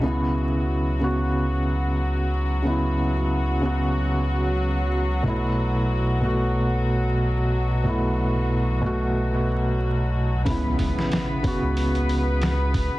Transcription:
0.01 C#2 C#3 F#3 B3 F#4
0.06 E4
0.99 C#3 B3
1.04 F#4
2.62 C#3 B3
2.67 E4
3.60 C#3 B3
3.65 F#4
5.23 B1 B2 A3
5.27 E4
6.21 B2 A3
6.25 F#4
7.84 B2 A3
7.88 E4
8.81 B2 A3
8.86 F#4
10.45 C#2 C#3 B3 B4, kick, open hi-hat, impact
10.49 E4
10.79 C#2, kick, open hi-hat
10.99 snare
11.12 snare, open hi-hat
11.43 C#3 B3, kick, open hi-hat
11.47 F#4
11.63 C#2
11.77 open hi-hat
11.95 closed hi-hat
12.09 open hi-hat
12.41 snare, open hi-hat
12.74 kick, open hi-hat

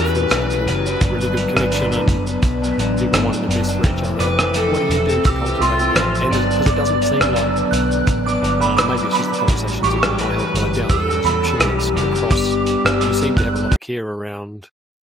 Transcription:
Already playing: E2 E3 G3 C#4 B4
0.00 F#4
0.15 shaker
0.31 B1 A2 E3 G3 C#4 F#4, cross-stick, closed hi-hat, shaker
0.50 shaker
0.66 F#1 E3 G3 C#4 F#4 B4, closed hi-hat, shaker
0.85 G3 C#4 F#4, shaker
1.01 G1 G2 D3 F#3 B3 D4, kick, closed hi-hat, shaker
1.21 shaker
1.37 closed hi-hat, shaker
1.56 G1 F#3 B3 D4, cross-stick, shaker
1.72 G2 D3 F#3 B3 D4, closed hi-hat, shaker
1.92 shaker
2.08 F#1, kick, closed hi-hat, shaker
2.27 F#3 B3 D4, shaker
2.42 B1, kick, closed hi-hat, shaker
2.62 F#3 B3 D4, shaker
2.78 A1 D3 F#3 B3 D4, closed hi-hat, shaker
2.97 shaker
3.13 G1 G2 D3 F#3 B3 D4, cross-stick, closed hi-hat, shaker
3.33 shaker
3.48 F#1 D3 F#3 B3 D4, closed hi-hat, shaker
3.68 F#3 B3 D4, shaker
3.83 F1 F2 C3 E3 A3 C4, kick, closed hi-hat, shaker
4.04 shaker
4.19 F1 B4 D6, closed hi-hat, shaker
4.38 E3 A3 C4, cross-stick, shaker
4.54 F2 C3 E3 A3 C4 A4, closed hi-hat, shaker
4.74 shaker
4.89 E1, closed hi-hat, shaker
5.09 E3 A3 C4, shaker
5.25 C2 G4 E6, kick, closed hi-hat, shaker
5.44 E3 A3 C4, shaker
5.60 C2 C3 E3 A3 C4 F4 C6, closed hi-hat, shaker
5.79 E3 A3 C4, shaker
5.96 A1 F2 C3 A3 C4, cross-stick, closed hi-hat, shaker
6.15 shaker
6.30 G1 D3 F#3 B3 D4 D5, closed hi-hat, shaker
6.50 F#3 B3 D4, shaker
6.66 G1 G2 D3 F#3 B3 D4 D6, kick, closed hi-hat, shaker
6.86 shaker
7.02 closed hi-hat, shaker
7.21 F#1 F#3 B3 D4 E6, cross-stick, shaker
7.36 D3 F#3 B3 D4, closed hi-hat, shaker
7.56 shaker
7.71 B1 F#6, closed hi-hat, shaker
7.91 shaker
8.07 A1, kick, closed hi-hat, shaker
8.26 F#3 B3 D4 D6, shaker
8.42 G1 D3 F#3 B3 D4, closed hi-hat, shaker
8.61 F#3 B3 D4 B5, shaker
8.77 G2 D3 F#3 B3 D4 D6, cross-stick, closed hi-hat, shaker
8.97 shaker
9.12 D3 F#3 B3 D4 B5, closed hi-hat, shaker
9.32 F#3 B3 D4, shaker
9.48 A1 A2 E3 G3 C#4 F#4, kick, closed hi-hat, shaker
9.68 shaker
9.83 A1 G4 C#6, closed hi-hat, shaker
10.02 G3 C#4 F#4, cross-stick, shaker
10.18 A2 E3 G3 C#4 F#4 B4, closed hi-hat, shaker
10.39 shaker
10.54 G1, closed hi-hat, shaker
10.74 shaker
10.89 E2 A4 E6, kick, closed hi-hat, shaker
11.08 G3 C#4 F#4, shaker
11.23 E2 E3 G3 C#4 F#4 B5, closed hi-hat, shaker
11.43 G3 C#4 F#4, shaker
11.58 B1 A2 E3 G3 C#4 F#4 G4, cross-stick, closed hi-hat, shaker
11.79 shaker
11.94 F#1 E3 G3 C#4 F#4 G4, closed hi-hat, shaker
12.14 G3 C#4 F#4, shaker
12.30 G1 G3 B3 D4 D6, kick, closed hi-hat, shaker
12.50 shaker
12.66 closed hi-hat, shaker
12.84 G1 B3 D4 F#4 E6, cross-stick, shaker
13.00 G3 B3 D4, closed hi-hat, shaker
13.21 shaker
13.37 F#1 F#6, kick, closed hi-hat, shaker
13.56 shaker
13.70 A1 A2 D3 G3 D4 E4 B4, kick, closed hi-hat, shaker

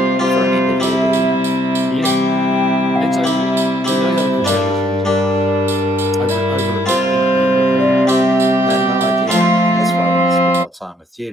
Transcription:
Already playing: C3 G3 F4 G4 C5
0.19 G3 F4 G4 C5
0.80 G3 E4 G4 E5, tambourine
1.13 tambourine
1.44 tambourine
1.75 tambourine
2.03 E3 G3 E4 G4 G5, tambourine
2.96 F5
3.24 G3 E4 G4 E5, tambourine
3.57 tambourine
3.85 G3 E4 G4 C5, tambourine
4.18 tambourine
4.45 G2 G3 D4 G4 A#4, tambourine
5.05 G3 D4 G4 A#4
5.68 tambourine
5.98 tambourine
6.29 E4, tambourine
6.58 tambourine
6.86 C3 G3 C4 F4 C5, tambourine
7.80 D5
8.07 G3 C4 G4 E5, tambourine
8.40 tambourine
8.70 tambourine
9.01 E5, tambourine
9.28 A3 C4 F4, tambourine
9.32 F3 F5
9.93 C4
10.54 tambourine

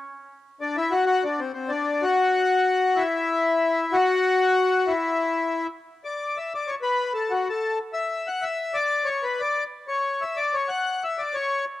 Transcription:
0.61 D4
0.77 E4
0.92 F#4
1.06 F#4
1.24 D4
1.39 C4
1.53 C4
1.69 D4
2.03 F#4
2.96 E4
3.93 F#4
4.88 E4
6.05 D5
6.37 E5
6.55 D5
6.68 C#5
6.82 B4
7.14 A4
7.31 F#4
7.49 A4
7.93 E5
8.28 F#5
8.42 E5
8.74 D5
9.05 C#5
9.23 B4
9.40 D5
9.88 C#5
10.21 E5
10.37 D5
10.54 C#5
10.69 F#5
11.04 E5
11.18 D5
11.34 C#5

